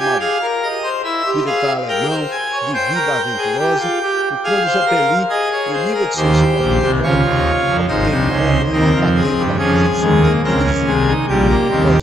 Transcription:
0.00 G4 G#5
0.20 G#4 F5
0.42 A#4
0.63 D#5
0.83 C5
1.04 E4 E5
1.25 G4
1.46 G#4 F5
1.88 A#4 G5
2.10 C5
2.31 G#5
2.52 C#5
2.74 C5 G5
2.95 A#4
3.38 G#4
3.59 G4
3.80 F4
4.02 G4
4.44 G#4 F5
4.66 C5
4.87 A#4
5.30 G#4 D#5
5.52 C#5
5.73 C5
5.94 A#4
6.16 D#2 D#3 G4 C5
6.60 A#1 A#2
6.81 C2 C3
7.03 C#2 C#3 F4 C#5
7.25 D#2 D#3
7.67 F2 F3
7.88 G#1 G#2 D#4 C5
8.09 C2 C3
8.31 C#2 C#3
8.73 D#2 D#3 C4 A#4
8.94 F2 F3
9.16 G#4
9.38 G2 G3
9.59 F2 F3 C#4 G#4
10.01 D#2 D#3 G#3
10.23 A#3
10.44 C#2 C#3 C4 A#4
10.65 C#4
10.86 C2 C3 G#4
11.07 D#4
11.29 A#1 A#2 G3 G4
11.49 A#3
11.70 D#2 D#3 C4

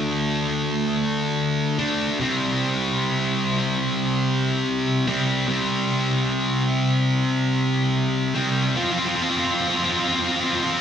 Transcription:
Already playing: D3 A3 D4
1.79 D3 A3 D4
2.19 C3 G3 C4
5.07 C3 G3 C4
5.47 C3 G3 C4
8.35 C3 G3 C4
8.76 C4 F4
8.83 C4 F4
8.91 C4 F4
8.98 C4 F4
9.05 C4 F4
9.15 C4 F4
9.22 C4 F4
9.29 C4 F4
9.37 C4 F4
9.44 C4 F4
9.51 C4 F4
9.60 C4 F4
9.68 C4 F4
9.75 C4 F4
9.83 C4 F4
9.90 C4 F4
9.98 C4 F4
10.05 C4 F4
10.13 C4 F4
10.20 C4
10.24 F4
10.29 C4 F4
10.36 C4
10.40 C4 F4
10.47 F4
10.51 C4 F4
10.59 C4 F4
10.66 C4
10.71 C4 F4

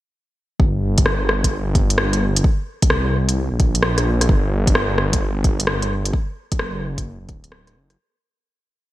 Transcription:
0.60 G1, kick
0.98 kick, closed hi-hat
1.06 cross-stick
1.29 cross-stick
1.44 kick, closed hi-hat
1.75 kick, closed hi-hat
1.90 closed hi-hat
1.98 cross-stick
2.13 closed hi-hat
2.36 closed hi-hat
2.44 kick
2.82 kick, closed hi-hat
2.90 C2, cross-stick
3.29 closed hi-hat
3.52 A#1
3.60 kick, closed hi-hat
3.75 closed hi-hat
3.83 cross-stick
3.98 cross-stick, closed hi-hat
4.21 cross-stick, closed hi-hat
4.29 G1, kick
4.67 kick, closed hi-hat
4.75 cross-stick
4.98 cross-stick
5.13 kick, closed hi-hat
5.44 kick, closed hi-hat
5.60 closed hi-hat
5.67 cross-stick
5.82 closed hi-hat
6.05 closed hi-hat
6.13 kick
6.52 kick, closed hi-hat
6.59 F#1, cross-stick
6.98 kick, closed hi-hat
7.21 F#1
7.29 D1, kick, closed hi-hat
7.44 closed hi-hat
7.52 cross-stick
7.67 cross-stick, closed hi-hat
7.75 F#1
7.90 cross-stick, closed hi-hat

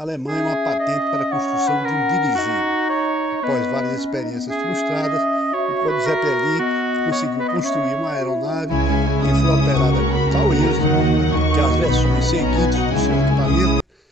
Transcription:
0.27 C#4 G#4 E5
0.79 D#5
1.32 C#5 F#5
1.68 B4
1.84 A#4 F#5
2.35 D#4 F#4 D#5
2.90 C#5
3.42 B3 B4 D#5
3.95 C#4
4.14 D#4
4.31 B3
4.48 C#4 G#4 E5
5.03 D#5
5.53 F#4 C#5
5.89 B4
6.06 A#4
6.58 B3 F#4 D#5
7.12 C#5
7.40 B4
7.48 D#5
7.64 C#4 C#5 E5
8.17 F#4
8.35 E4
8.51 C#4
8.70 C#2 C#3 G#3 E4 C#5 G#5
8.88 G#3 C#4 G#4 E5
9.05 G#3 C#4 E4 C#5
9.22 C#2 C#3 C#4 E4 G#4 E5 D#6
9.39 G#3 E4 C#5
9.58 C#4 E4 G#4 E5
9.75 C#2 C#3 A#3 F#4 A#4 F#5 C#6
9.93 A#3 C#4 F#4 A#4 A#5
10.11 A#3 C#4 F#4 A#4 F#5 B5
10.28 C#2 C#3 C#4 F#4 A#4 A#5
10.46 A#3 F#4 A#4 F#5
10.63 C#4 F#4 A#4 A#5
10.80 D#2 D#3 F#3 D#4 A#4 F#5
10.98 A#3 D#4 F#4 D#5
11.15 F#3 A#3 D#4 A#4 F#5
11.33 D#2 D#3 A#3 F#4 D#5 C#6
11.50 F#3 D#4 A#4 F#5
11.68 A#3 F#4 D#5
11.86 B1 B2 B3 D#4 B4 F#5 B5
12.04 F#3 B3 C#4 F#4 D#5
12.21 B3 D#4 B4 F#5
12.39 B1 B2 C#4 F#4 D#5 A#5
12.56 B3 B4 C#5 F#5 G#5
12.75 D#4 F#4 D#5 F#5
12.92 C#2 C#3 G#3 E4 G#4 C#5 G#5
13.10 G#3 C#4 E4 G#4 E5
13.28 G#3 C#4 E4 G#4 C#5
13.44 C#2 C#3 C#4 E4 G#4 E5 D#6
13.62 G#3 E4 G#4 C#5

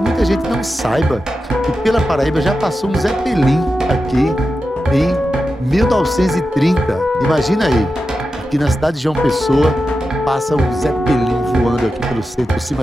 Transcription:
Already playing: E4
0.06 bombo rim, bombo low, cowbell, djembe slap, low conga, djembe bass
0.20 djembe slap, high conga, djembe bass
0.31 djembe slap
0.44 bombo rim, cowbell, djembe slap, high conga, djembe tone
0.54 bombo rim, djembe tone, low conga
0.79 cowbell, djembe slap, high conga
0.92 djembe slap, high conga
1.02 bombo rim, bombo low, cowbell, djembe tone, low conga, djembe bass
1.26 djembe slap
1.50 B4, bombo rim, cowbell, djembe slap, low conga, djembe bass
1.64 djembe slap, djembe tone
1.74 djembe slap, high conga
1.76 A4, djembe slap
1.87 djembe slap, high conga
1.98 bombo rim, bombo low, cowbell, djembe slap, low conga, djembe bass
2.12 djembe slap, high conga
2.23 djembe slap, djembe bass
2.36 bombo rim, cowbell, djembe slap, djembe tone, high conga
2.46 A4, bombo rim, djembe slap, low conga
2.60 djembe slap
2.70 cowbell, djembe slap, high conga
2.84 djembe slap, high conga
2.94 F#4, bombo rim, bombo low, cowbell, djembe tone, low conga, djembe bass
3.08 djembe slap, high conga
3.19 djembe slap
3.32 high conga, djembe tone
3.43 bombo rim, cowbell, djembe slap, high conga, low conga, djembe bass
3.56 high conga, djembe tone
3.67 high conga, djembe bass
3.80 djembe slap, high conga
3.90 bombo rim, bombo low, cowbell, djembe slap, high conga, djembe bass, low conga
4.04 djembe slap, djembe tone
4.14 A4, djembe slap, djembe bass
4.28 cowbell, high conga, djembe tone
4.38 bombo rim, high conga, low conga, djembe bass
4.51 bombo rim
4.62 B4, bombo rim, cowbell, high conga
4.76 djembe slap, high conga
4.85 C#5, bombo rim, bombo low, cowbell, djembe tone, low conga, djembe bass
5.00 djembe tone
5.11 djembe tone
5.24 high conga
5.33 bombo rim, cowbell, djembe slap, djembe tone, low conga
5.47 djembe tone
5.58 djembe slap, high conga
5.71 djembe tone, high conga
5.81 B4, bombo rim, bombo low, cowbell, djembe tone, low conga, djembe bass
5.95 djembe slap, high conga
6.05 djembe slap, djembe tone
6.18 bombo rim, cowbell, djembe slap, djembe tone, high conga
6.27 A4, bombo rim, low conga
6.51 A4, cowbell, djembe slap, high conga
6.67 djembe slap, high conga
6.76 bombo rim, bombo low, cowbell, djembe tone, low conga, djembe bass
6.98 B4
7.15 high conga
7.24 A4, bombo rim, cowbell, djembe slap, low conga
7.38 djembe slap, djembe tone
7.49 djembe slap, high conga
7.61 djembe slap, high conga
7.72 bombo rim, bombo low, cowbell, djembe slap, djembe bass, low conga
7.86 djembe slap, high conga
7.96 djembe slap
8.09 bombo rim, cowbell, djembe slap, high conga, djembe tone
8.20 bombo rim, low conga
8.33 djembe slap
8.44 cowbell, djembe slap, high conga
8.58 djembe slap, high conga
8.67 bombo rim, bombo low, cowbell, djembe tone, djembe bass, low conga
9.06 high conga
9.15 B4, bombo rim, cowbell, djembe slap, djembe tone, low conga
9.29 djembe slap, djembe tone
9.40 A4, djembe slap, djembe tone, high conga
9.52 djembe tone, high conga
9.63 bombo rim, bombo low, cowbell, djembe slap, djembe bass, low conga
9.77 djembe tone
9.87 djembe slap, djembe tone
10.01 bombo rim, cowbell, djembe slap, high conga
10.02 djembe slap, djembe tone
10.11 A4, bombo rim, djembe tone, low conga
10.35 cowbell, djembe slap, high conga
10.48 high conga
10.59 F#4, bombo rim, bombo low, cowbell, djembe slap, djembe tone, low conga, djembe bass
10.72 high conga
10.82 djembe tone
10.96 high conga
11.06 bombo rim, cowbell, djembe slap, high conga, djembe tone, low conga
11.21 djembe slap, djembe tone
11.30 djembe tone
11.43 bombo rim, djembe slap, high conga
11.54 bombo rim, bombo low, cowbell, high conga, djembe tone, low conga, djembe bass
11.68 djembe slap, high conga
11.78 djembe slap
11.92 cowbell, djembe slap, djembe tone
12.02 bombo rim, djembe slap, high conga, low conga
12.26 djembe slap, high conga
12.39 djembe slap, high conga
12.49 bombo rim, bombo low, cowbell, djembe tone, djembe bass, low conga
12.73 djembe tone

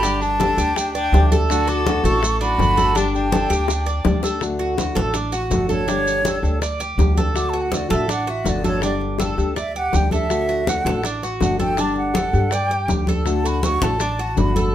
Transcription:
Already playing: G1 G4 B5
0.02 D3 G3 D4 G4, high bongo, high conga, maracas
0.21 D4 A5, high bongo, high conga, maracas
0.40 D3 G3 D4 G4 A4, high bongo, high conga, maracas
0.57 D2 G3 D4 G4, high bongo, high conga, maracas
0.76 D4 G5, muted nylon-string guitar stroke, high bongo, high conga, maracas
0.93 D4 D5 G5, high conga, maracas
1.13 D2 D3 G3 D4 G4, high bongo, low bongo, high conga, maracas
1.31 G3 D4 G4 A4, high bongo, high conga, maracas
1.49 D3 A3 D4 F#4 A5, high bongo, high conga, maracas
1.67 F#4 A4 D6, high bongo, high conga, maracas
1.86 D3 A3 D4 F#4, high bongo, high conga, maracas
2.04 A1 A3 D4 F#4 A4 C#6, high bongo, high conga, maracas
2.23 muted nylon-string guitar stroke, high bongo, high conga, maracas
2.41 D4 F#4 B5, high conga, maracas
2.58 G1 D3 A3 D4 F#4, high bongo, low bongo, high conga, maracas
2.77 A3 D4 F#4 A4, high bongo, high conga, maracas
2.95 D3 G3 D4 G4 A5, high bongo, high conga, maracas
3.14 D4 G5, high bongo, high conga, maracas
3.32 D3 G3 D4 G4 A4, high bongo, high conga, maracas
3.50 D2 G3 D4 G4, high conga, maracas
3.68 muted nylon-string guitar stroke, high bongo, high conga, maracas
3.86 D5, high conga, maracas
4.05 D2 D3 G3 D4 G4, low bongo, high conga, maracas
4.23 G3 D4 G4 A4, low bongo, maracas
4.41 D3 A3 D4 F#4, high bongo, high conga, maracas
4.59 F#4, high bongo, high conga
4.78 D3 A3 D4 F#4, high bongo, high conga, maracas
4.95 A1 A3 D4 F#4 A4, high bongo, high conga, maracas
5.14 D4, muted nylon-string guitar stroke, high bongo, high conga, maracas
5.32 F#4, high bongo, high conga, maracas
5.50 G1 D3 A3 D4 F#4 A4, high bongo, low bongo, high conga, maracas
5.69 A3 D4 A4 C#5, high conga, maracas
5.87 D3 G3 D4 G4, high bongo, high conga, maracas
6.06 high bongo, high conga, maracas
6.24 D3 G3 D4 G4 A4, high bongo, high conga, maracas
6.43 D2 G3 D4 G4, high bongo, high conga, maracas
6.61 D5, muted nylon-string guitar stroke, high bongo, high conga, maracas
6.80 G4, high bongo, high conga, maracas
6.97 D2 D3 G3 D4 G4, high bongo, low bongo, high conga, maracas
7.15 G3 D4 G4 A4, high conga, maracas
7.34 D3 A3 D4 F#4 D6, high bongo, high conga, maracas
7.49 A5
7.53 F#4, high bongo, high conga
7.61 F#5
7.71 D3 A3 D4 F#4 D5, high bongo, high conga, maracas
7.89 A1 A3 D4 F#4 A4 E5, high bongo, high conga, maracas
8.08 D4 F#5, muted nylon-string guitar stroke, high bongo, high conga, maracas
8.27 F#4 E5, high bongo, high conga
8.45 G1 D3 A3 D4 F#4, high bongo, low bongo, high conga, maracas
8.49 D5
8.64 A3 D4 F#4 A4 C#5, high conga, maracas
8.82 D3 G3 D4 G4 D5, high bongo, high conga, maracas
9.00 high bongo, high conga
9.18 D3 G3 D4 G4 A4, high bongo, high conga, maracas
9.37 D2 G3 D4 G4, high bongo, high conga, maracas
9.56 D5 E5, muted nylon-string guitar stroke, high bongo, high conga, maracas
9.75 G4 F#5, high bongo, high conga
9.93 D2 D3 G3 D4 G4 G5, high bongo, low bongo, high conga, maracas
10.11 G3 D4 G4 A4 E5, high conga, maracas
10.29 D3 A3 D4 F#4, high bongo, high conga, maracas
10.48 F#4, high bongo, high conga
10.66 D3 A3 D4 F#4 F#5, high bongo, high conga, maracas
10.85 A1 A3 D4 F#4 A4, high bongo, high conga, maracas
11.04 D4, muted nylon-string guitar stroke, high bongo, high conga, maracas
11.22 F#4, high bongo, high conga, maracas
11.41 G1 D3 A3 D4 F#4 F#5, high bongo, low bongo, high conga, maracas
11.59 A3 D4 F#4 A4 G5, high conga, maracas
11.77 D3 G3 D4 G4 A5, high bongo, high conga, maracas
11.95 F#5, high bongo, high conga
12.14 D3 G3 D4 G4 A4, high bongo, high conga, maracas
12.33 G2 G3 D4 G4, high bongo, high conga, maracas
12.51 D5 G5, muted nylon-string guitar stroke, high bongo, high conga, maracas
12.70 G4, high bongo, high conga
12.88 D2 D3 G3 D4 G4, high bongo, low bongo, high conga, maracas
13.06 G3 D4 G4 A4, high conga, maracas
13.25 D3 A3 D4 F#4 A5, high bongo, high conga, maracas
13.45 F#4 B5, high bongo, high conga, maracas
13.63 D3 A3 D4 F#4 C#6, high bongo, high conga, maracas
13.81 A1 A3 D4 F#4 A4 A5, high bongo, high conga, maracas
14.00 D4, muted nylon-string guitar stroke, high bongo, high conga, maracas
14.19 F#4, high bongo, high conga
14.36 G1 D3 A3 D4 F#4 B5, high bongo, low bongo, high conga, maracas
14.55 A3 F#4 A4, high conga, maracas

